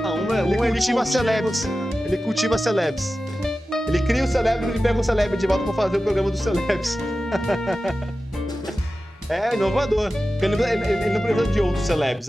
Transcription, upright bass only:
0, 0, Header, 1, 3, 480
1, 0, Start_track
1, 0, Key_signature, -2, "major"
1, 0, Tempo, 446097
1, 1764, Time_signature, 4, 2, 24, 8
1, 9444, Key_signature, -3, "major"
1, 13110, End_track
2, 0, Start_track
2, 0, Title_t, "Upright bass"
2, 0, Program_c, 0, 32
2, 0, Note_on_c, 0, 33, 70
2, 308, Note_off_c, 0, 33, 0
2, 318, Note_on_c, 0, 36, 74
2, 786, Note_off_c, 0, 36, 0
2, 792, Note_on_c, 0, 38, 63
2, 1087, Note_off_c, 0, 38, 0
2, 1271, Note_on_c, 0, 42, 71
2, 1743, Note_off_c, 0, 42, 0
2, 1754, Note_on_c, 0, 43, 66
2, 2224, Note_off_c, 0, 43, 0
2, 2242, Note_on_c, 0, 45, 75
2, 2709, Note_off_c, 0, 45, 0
2, 2716, Note_on_c, 0, 46, 77
2, 3185, Note_off_c, 0, 46, 0
2, 3197, Note_on_c, 0, 43, 75
2, 3666, Note_off_c, 0, 43, 0
2, 3684, Note_on_c, 0, 39, 69
2, 4150, Note_off_c, 0, 39, 0
2, 4161, Note_on_c, 0, 36, 82
2, 4628, Note_off_c, 0, 36, 0
2, 4640, Note_on_c, 0, 29, 79
2, 5108, Note_off_c, 0, 29, 0
2, 5122, Note_on_c, 0, 31, 79
2, 5589, Note_off_c, 0, 31, 0
2, 5603, Note_on_c, 0, 34, 69
2, 6069, Note_off_c, 0, 34, 0
2, 6079, Note_on_c, 0, 33, 70
2, 6547, Note_off_c, 0, 33, 0
2, 6557, Note_on_c, 0, 36, 72
2, 7026, Note_off_c, 0, 36, 0
2, 7035, Note_on_c, 0, 33, 68
2, 7505, Note_off_c, 0, 33, 0
2, 7518, Note_on_c, 0, 38, 69
2, 7984, Note_off_c, 0, 38, 0
2, 7991, Note_on_c, 0, 34, 70
2, 8287, Note_off_c, 0, 34, 0
2, 8471, Note_on_c, 0, 36, 71
2, 8943, Note_off_c, 0, 36, 0
2, 8953, Note_on_c, 0, 38, 71
2, 9424, Note_off_c, 0, 38, 0
2, 9438, Note_on_c, 0, 39, 65
2, 9906, Note_off_c, 0, 39, 0
2, 9915, Note_on_c, 0, 38, 78
2, 10385, Note_off_c, 0, 38, 0
2, 10399, Note_on_c, 0, 31, 73
2, 10863, Note_off_c, 0, 31, 0
2, 10870, Note_on_c, 0, 32, 82
2, 11341, Note_off_c, 0, 32, 0
2, 11354, Note_on_c, 0, 34, 74
2, 11823, Note_off_c, 0, 34, 0
2, 11837, Note_on_c, 0, 32, 82
2, 12305, Note_off_c, 0, 32, 0
2, 12318, Note_on_c, 0, 31, 77
2, 12785, Note_off_c, 0, 31, 0
2, 12797, Note_on_c, 0, 34, 80
2, 13110, Note_off_c, 0, 34, 0
2, 13110, End_track
3, 0, Start_track
3, 0, Title_t, "Muted upright bass strokes"
3, 1112, Note_on_c, 9, 29, 31
3, 1220, Note_off_c, 9, 29, 0
3, 8313, Note_on_c, 9, 29, 29
3, 8420, Note_off_c, 9, 29, 0
3, 13110, End_track
0, 0, End_of_file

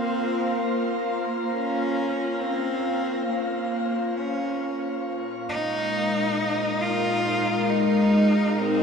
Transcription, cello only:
0, 0, Header, 1, 2, 480
1, 0, Start_track
1, 0, Key_signature, -5, "minor"
1, 0, Tempo, 500000
1, 8475, End_track
2, 0, Start_track
2, 0, Title_t, "Cello"
2, 0, Program_c, 0, 42
2, 0, Note_on_c, 0, 60, 99
2, 608, Note_on_c, 0, 58, 88
2, 622, Note_off_c, 0, 60, 0
2, 1451, Note_on_c, 0, 61, 101
2, 1466, Note_off_c, 0, 58, 0
2, 2305, Note_on_c, 0, 60, 97
2, 2320, Note_off_c, 0, 61, 0
2, 3141, Note_off_c, 0, 60, 0
2, 3147, Note_on_c, 0, 58, 80
2, 4006, Note_on_c, 0, 61, 83
2, 4021, Note_off_c, 0, 58, 0
2, 4634, Note_off_c, 0, 61, 0
2, 5277, Note_on_c, 0, 63, 110
2, 6537, Note_on_c, 0, 65, 95
2, 6551, Note_off_c, 0, 63, 0
2, 7397, Note_on_c, 0, 63, 94
2, 7411, Note_off_c, 0, 65, 0
2, 8256, Note_on_c, 0, 60, 105
2, 8271, Note_off_c, 0, 63, 0
2, 8475, Note_off_c, 0, 60, 0
2, 8475, End_track
0, 0, End_of_file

